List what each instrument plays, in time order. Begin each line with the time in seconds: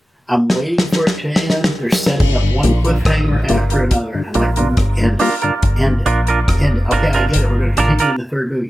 0.50 snare
0.78 snare
0.93 snare
1.07 snare
1.36 snare
1.50 snare
1.64 snare
1.92 snare
2.06 snare
2.20 fingered electric bass G1, kick, crash
2.42 tonewheel organ G2 D3
2.63 fingered electric bass A#1, tonewheel organ G3 A#3 F4, clean electric guitar D4 F4 A#4, closed hi-hat
2.85 clean electric guitar D4 F4 A#4, closed hi-hat
3.05 fingered electric bass A1, kick, cross-stick, closed hi-hat
3.28 tonewheel organ G2 D3
3.49 fingered electric bass G1, tonewheel organ G3 A#3 F4, clean electric guitar D4 F4 A#4, closed hi-hat
3.70 clean electric guitar D4 F4 A#4, closed hi-hat
3.91 kick, closed hi-hat
4.14 tonewheel organ G2 D3
4.34 fingered electric bass A#1, tonewheel organ G3 A#3 F4, clean electric guitar D4 F4 A#4, closed hi-hat
4.56 tonewheel organ G2 D3, clean electric guitar D4 F4 A#4, closed hi-hat
4.77 fingered electric bass G1, kick, cross-stick, closed hi-hat
5.01 tonewheel organ G2 D3
5.19 tonewheel organ G3 A#3 F4, clean electric guitar D4 F4 A#4, open hi-hat
5.41 tonewheel organ G2 D3, clean electric guitar D4 F4 A#4, closed hi-hat
5.62 fingered electric bass G1, kick, closed hi-hat
5.86 tonewheel organ G2 D3
6.06 fingered electric bass A#1, clean electric guitar D4 F4 A#4, closed hi-hat
6.27 clean electric guitar D4 F4 A#4, closed hi-hat
6.48 fingered electric bass F1, kick, cross-stick, closed hi-hat
6.91 fingered electric bass G1, clean electric guitar D4 F4 A#4, closed hi-hat
7.13 clean electric guitar D4 F4 A#4, closed hi-hat
7.33 fingered electric bass G1, closed hi-hat
7.77 fingered electric bass A1, clean electric guitar D4 F4 A#4, closed hi-hat
7.99 clean electric guitar D4 F4 A#4, closed hi-hat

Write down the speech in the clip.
I'm waiting for it to end. They're setting up one cliffhanger after another, and I'm like, will you end it? End it. End it. Okay, I get it. We're going to continue in the third movie.